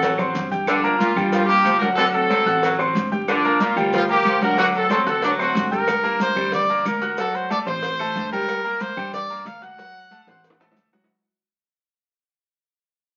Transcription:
Already playing: upright bass A1, horn section C4 A4, grand piano F#4 F#5 F#6
0.02 saxophone section F#3, cowbell, low conga, maracas
0.18 grand piano C4 C5 C6, low conga, claves, maracas
0.35 upright bass G1, cowbell, low conga, maracas
0.51 grand piano G4 G5 G6, low conga, maracas
0.67 saxophone section D3, horn section F3 D4, cowbell, high conga, claves, maracas
0.84 grand piano A#3 A#4 A#5, high conga, maracas
0.99 saxophone section A#2, horn section A#3 F4, cowbell, high conga, maracas
1.16 upright bass G2, grand piano G3 G4 G5, high conga, low conga, claves, maracas
1.31 saxophone section F3, horn section A#3 F4, cowbell, high conga, maracas
1.46 horn section A#3 G4, grand piano A#3 A#4 A#5, high conga, maracas
1.64 upright bass D2, saxophone section F3, cowbell, high conga, claves, maracas
1.79 grand piano F#3 F#4 F#5, horn section D4 A#4, cowbell, high conga, maracas
1.96 saxophone section D3, grand piano F#3 F#4 F#5, horn section C4 A4, cowbell, high conga, maracas
2.13 horn section C4 A4, high conga, maracas
2.30 saxophone section F#3, grand piano C4 C5 C6, cowbell, high conga, claves, maracas
2.46 upright bass A1, grand piano F#4 F#5 F#6, cowbell, high conga, maracas
2.63 saxophone section F#3, cowbell, high conga, maracas
2.79 grand piano C4 C5 C6, high conga, claves, maracas
2.95 upright bass G1, cowbell, high conga, maracas
3.12 grand piano G4 G5 G6, high conga, maracas
3.28 saxophone section D3, horn section F3 D4, cowbell, high conga, claves, maracas
3.44 grand piano A#3 A#4 A#5, high conga, maracas
3.60 saxophone section A#2, horn section A#3 F4, cowbell, high conga, maracas
3.76 upright bass D2, grand piano G3 G4 G5, high conga, low conga, claves, maracas
3.93 saxophone section F3, horn section A#3 F4, cowbell, high conga, low conga, maracas
4.09 grand piano A#3 A#4 A#5, horn section A#3 G4, high conga, maracas
4.25 upright bass D2, saxophone section F3, cowbell, high conga, claves, maracas
4.41 grand piano F#3 F#4 F#5, horn section D4 A#4, cowbell, high conga, maracas
4.57 saxophone section D3, grand piano F#3 F#4 F#5, horn section A3 F#4, cowbell, high conga, maracas
4.74 horn section C4 A4, high conga, maracas
4.90 saxophone section F#3, grand piano C4 C5 C6, horn section C4 A4, cowbell, high conga, claves, maracas
5.06 upright bass D2, horn section C4 A4, grand piano F#4 F#5 F#6, cowbell, high conga, maracas
5.22 horn section F#3 D4, saxophone section F#3, cowbell, high conga, maracas
5.39 horn section A3 F#4, grand piano C4 C5 C6, high conga, claves, maracas
5.55 upright bass G1, cowbell, high conga, maracas
5.71 grand piano G4 G5 G6, trumpet A#4, high conga, maracas
5.87 upright bass G1, cowbell, high conga, claves, maracas
6.04 grand piano A#3 A#4 A#5, high conga, maracas
6.20 trumpet C5, cowbell, high conga, maracas
6.36 upright bass D2, grand piano G3 G4 G5, high conga, low conga, claves, maracas
6.52 trumpet D5, cowbell, high conga, low conga, maracas
6.69 grand piano A#3 A#4 A#5, high conga, maracas
6.85 upright bass D2, trumpet A#4, cowbell, high conga, claves, maracas
7.02 grand piano F#4 F#5 F#6, cowbell, maracas
7.18 grand piano F#3 F#4 F#5, trumpet A4, cowbell, high conga, maracas
7.34 trumpet C5, high conga, maracas
7.50 grand piano A3 A4 A5, trumpet D5, cowbell, high conga, claves, maracas
7.66 upright bass A1, grand piano C4 C5 C6, trumpet C5, cowbell, high conga, maracas
7.83 cowbell, high conga, maracas
7.99 grand piano A3 A4 A5, high conga, claves, maracas
8.15 upright bass G1, cowbell, high conga, maracas
8.32 grand piano G3 G4 G5, trumpet A#4, high conga, maracas
8.48 cowbell, claves, maracas
8.64 grand piano A#3 A#4 A#5, high conga, maracas
8.80 trumpet C5, cowbell, high conga, maracas
8.97 upright bass G2, grand piano G3 G4 G5, high conga, low conga, claves, maracas
9.13 trumpet D5, cowbell, high conga, low conga, maracas
9.30 grand piano A#3 A#4 A#5, high conga, maracas
9.45 upright bass D2, trumpet F5, cowbell, high conga, claves, maracas
9.62 grand piano F#4 F#5 F#6, trumpet F#5, cowbell, high conga, maracas
9.78 grand piano F#3 F#4 F#5, cowbell, high conga, maracas
9.95 high conga, maracas
10.11 grand piano A3 A4 A5, cowbell, high conga, claves, maracas
10.27 upright bass A1, grand piano C4 C5 C6, cowbell, high bongo, high conga, maracas
10.44 cowbell, high conga, maracas
10.50 high bongo
10.60 grand piano A3 A4 A5, low bongo, high conga, claves, maracas
10.72 low bongo
10.76 upright bass D2, cowbell, high conga, maracas
10.93 grand piano F#3 F#4 F#5, low bongo, high conga
11.04 low bongo

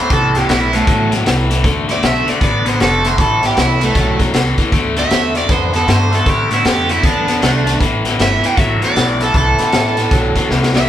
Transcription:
0.00 overdriven electric guitar C5
0.10 upright bass C2, overdriven electric guitar A2 E3 A4, kick, snare, closed hi-hat
0.34 overdriven electric guitar A2 E3 G4, snare, closed hi-hat
0.48 upright bass B1, overdriven electric guitar A2 E3 E4, snare, closed hi-hat
0.72 overdriven electric guitar A2 E3 A3, snare, closed hi-hat
0.87 upright bass A1, overdriven electric guitar A2 F#3, kick, snare, closed hi-hat
1.11 overdriven electric guitar A2 F#3, snare, closed hi-hat
1.25 upright bass C2, overdriven electric guitar A2 E3, snare, closed hi-hat
1.50 overdriven electric guitar A2 E3, snare, closed hi-hat
1.64 upright bass D2, overdriven electric guitar D3 A3, kick, snare, closed hi-hat
1.88 overdriven electric guitar D3 A3 D5, snare, closed hi-hat
2.02 upright bass B1, overdriven electric guitar D3 A3 E5, snare, closed hi-hat
2.26 overdriven electric guitar D3 A3 D5, muted upright bass stroke, snare, closed hi-hat
2.41 upright bass A1, overdriven electric guitar D3 B3 D5, kick, snare, closed hi-hat
2.65 overdriven electric guitar D3 B3 C5, snare, closed hi-hat
2.80 upright bass F1, overdriven electric guitar D3 A3 A4, snare, closed hi-hat
3.04 overdriven electric guitar D3 A3 C5, snare, closed hi-hat
3.18 upright bass A1, overdriven electric guitar A2 E3 A4, kick, snare, closed hi-hat
3.42 overdriven electric guitar A2 E3 G4, snare, closed hi-hat
3.56 upright bass C2, overdriven electric guitar A2 E3 E4, snare, closed hi-hat
3.80 overdriven electric guitar A2 E3 A3, snare, closed hi-hat
3.95 upright bass B1, overdriven electric guitar A2 F#3, kick, snare, closed hi-hat
4.19 overdriven electric guitar A2 F#3, kick, snare, closed hi-hat
4.33 upright bass C2, overdriven electric guitar A2 E3, snare, closed hi-hat
4.58 overdriven electric guitar A2 E3, kick, snare, closed hi-hat
4.72 upright bass D2, overdriven electric guitar D3 A3, kick, snare, closed hi-hat
4.96 overdriven electric guitar D3 A3 E5, snare, closed hi-hat
5.10 upright bass E2, overdriven electric guitar D3 A3, snare, closed hi-hat
5.35 overdriven electric guitar D3 A3 D5, snare, closed hi-hat
5.48 upright bass F2, overdriven electric guitar D3 B3 C5, kick, snare, closed hi-hat
5.73 overdriven electric guitar D3 B3 A4, snare, closed hi-hat
5.87 upright bass G2, overdriven electric guitar D3 A3 C5, snare, closed hi-hat
6.12 overdriven electric guitar D3 A3 A4, snare, closed hi-hat
6.26 upright bass A2, overdriven electric guitar D3 A3 G4, kick, snare, closed hi-hat
6.51 overdriven electric guitar D3 A3 E4, snare, closed hi-hat
6.64 upright bass F2, overdriven electric guitar D3 A3 G4, snare, closed hi-hat
6.89 overdriven electric guitar D3 A3 E4, snare, closed hi-hat
7.03 upright bass E2, overdriven electric guitar D3 B3 D4, kick, snare, closed hi-hat
7.27 overdriven electric guitar D3 B3, snare, closed hi-hat
7.42 upright bass C2, overdriven electric guitar D3 A3, snare, closed hi-hat
7.66 overdriven electric guitar D3 A3, snare, closed hi-hat
7.80 upright bass A1, overdriven electric guitar A2 E3, kick, snare, closed hi-hat
8.05 overdriven electric guitar A2 E3, snare, closed hi-hat
8.18 upright bass G1, overdriven electric guitar A2 E3 E5, snare, closed hi-hat
8.43 overdriven electric guitar A2 E3 G5, muted upright bass stroke, snare, closed hi-hat
8.56 upright bass A1, overdriven electric guitar A2 F#3 E5, kick, snare, closed hi-hat
8.81 overdriven electric guitar A2 F#3 D5, muted upright bass stroke, snare, closed hi-hat
8.95 upright bass B1, overdriven electric guitar A2 E3, snare, closed hi-hat
9.20 overdriven electric guitar A2 E3 A4, snare, closed hi-hat
9.34 upright bass C2, overdriven electric guitar A2 E3 A4, kick, snare, closed hi-hat
9.58 overdriven electric guitar A2 E3, snare, closed hi-hat
9.72 upright bass A1, overdriven electric guitar A2 E3, snare, closed hi-hat
9.97 overdriven electric guitar A2 E3, snare, closed hi-hat
10.11 upright bass B1, overdriven electric guitar A2 F#3, kick, snare, closed hi-hat
10.36 overdriven electric guitar A2 F#3, muted upright bass stroke, kick, snare, closed hi-hat
10.50 upright bass C2, overdriven electric guitar A2 E3, snare
10.63 snare
10.74 overdriven electric guitar A2 E3 E5, snare

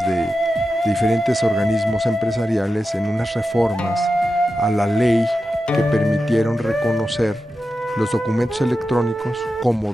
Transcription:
Already playing: koto E3, shakuhachi F5
0.25 shakuhachi E5
0.83 shakuhachi F5
1.17 shakuhachi E5
2.84 shakuhachi E5
3.74 shakuhachi A5
3.79 koto F3, shakuhachi F5
4.77 shakuhachi E5
5.68 koto D3, shakuhachi D5
6.63 shakuhachi D5
7.55 shakuhachi B4
8.49 shakuhachi A4

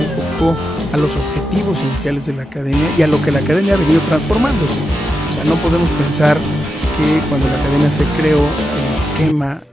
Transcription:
Already playing: tonewheel organ F3 C4 G4
0.00 picked electric bass A1, overdriven electric guitar F2 C3, lead electric guitar C5
0.16 overdriven electric guitar F2, picked electric bass F2, closed hi-hat
0.21 overdriven electric guitar F2 C3 F3
0.32 lead electric guitar G4
0.38 picked electric bass F1, overdriven electric guitar F2 C3, lead electric guitar A4, kick, closed hi-hat
0.57 picked electric bass F1, overdriven electric guitar F2 C3 F3, closed hi-hat
0.76 picked electric bass B1, overdriven electric guitar F2 C3, snare, closed hi-hat
0.95 picked electric bass C2, overdriven electric guitar C3 G3 C4, lead electric guitar G4, tonewheel organ D5, closed hi-hat
1.16 picked electric bass C2, overdriven electric guitar C3 G3 C4, kick, closed hi-hat
1.36 picked electric bass C2, overdriven electric guitar C3 G3, kick, closed hi-hat
1.55 picked electric bass E2, overdriven electric guitar C3 G3, snare, closed hi-hat
1.74 picked electric bass C3, overdriven electric guitar C3 G3 C4, closed hi-hat
1.94 kick, crash
2.73 picked electric bass G1, overdriven electric guitar G2 D3 G3, kick, crash
2.93 picked electric bass G1, overdriven electric guitar G2 D3, ride
3.12 picked electric bass G1, overdriven electric guitar G2 D3, snare, ride
3.31 picked electric bass G1, overdriven electric guitar G2 D3, ride
3.51 muted picked electric bass stroke, muted overdriven electric guitar stroke, muted distorted electric guitar stroke, ride
3.70 picked electric bass C2, overdriven electric guitar C3 G3 C4, kick, ride
3.90 picked electric bass G1, overdriven electric guitar G2 D3 G3, snare, ride
4.10 picked electric bass G1, overdriven electric guitar G2 D3, snare, ride
4.29 picked electric bass D2, overdriven electric guitar D3 A3 D4, kick, ride
4.49 picked electric bass G1, overdriven electric guitar G2 D3 G3, kick, ride
4.68 picked electric bass G1, overdriven electric guitar G2 D3, snare, ride
4.89 picked electric bass A#1, overdriven electric guitar A#2 F3 A#3, kick, ride
5.08 picked electric bass G1, overdriven electric guitar G2 D3 G3, kick, ride
5.26 picked electric bass G1, overdriven electric guitar G2 D3, ride
5.46 picked electric bass A#1, overdriven electric guitar A#2 F3 A#3, snare, ride
5.66 picked electric bass F1, overdriven electric guitar F2 C3 F3, kick, ride
5.77 snare
5.85 picked electric bass G1, overdriven electric guitar G2 D3 G3, tonewheel organ G3 D4 A4, kick, ride
6.05 picked electric bass G1, overdriven electric guitar G2 D3, ride
6.25 picked electric bass G1, overdriven electric guitar G2 D3, snare, ride
6.44 picked electric bass G1, overdriven electric guitar G2 D3, ride
6.64 muted picked electric bass stroke, muted distorted electric guitar stroke, muted overdriven electric guitar stroke, ride
6.83 picked electric bass C2, overdriven electric guitar C3 G3 C4, kick, ride
7.02 picked electric bass G1, overdriven electric guitar G2 D3 G3, snare, ride
7.21 picked electric bass G1, overdriven electric guitar G2 D3, snare, ride
7.32 snare
7.41 picked electric bass D2, overdriven electric guitar D3 A3 D4, kick, ride
7.60 picked electric bass G1, overdriven electric guitar G2 D3 G3, kick, ride
7.80 picked electric bass G1, overdriven electric guitar G2 D3, snare, ride
7.99 picked electric bass A#1, overdriven electric guitar A#2 F3 A#3, tonewheel organ A#3 F4 C5, kick, ride
8.19 ride
8.38 picked electric bass C2, overdriven electric guitar C3 G3 C4, tonewheel organ G3 D4 A4, kick, ride
8.56 picked electric bass D2, overdriven electric guitar D3 A3, tonewheel organ A4 E5, snare, ride
8.60 overdriven electric guitar D4
8.78 ride
8.88 snare
8.96 picked electric bass G1, overdriven electric guitar G2 D3 G3, tonewheel organ G3 D4 A4, kick, crash
9.16 picked electric bass G1, overdriven electric guitar G2 D3, ride

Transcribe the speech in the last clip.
un poco a los objetivos iniciales de la academia y a lo que la academia ha venido transformándose. O sea, no podemos pensar que cuando la academia se creó, el esquema